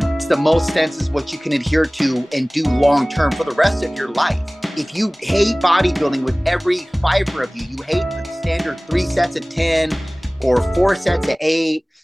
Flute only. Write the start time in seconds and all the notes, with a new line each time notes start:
0.00 E5
0.35 G#5
2.63 F#5
2.98 F#5
5.30 E5
5.63 F#5
7.93 E5
8.25 E5
10.58 E5
10.90 F#5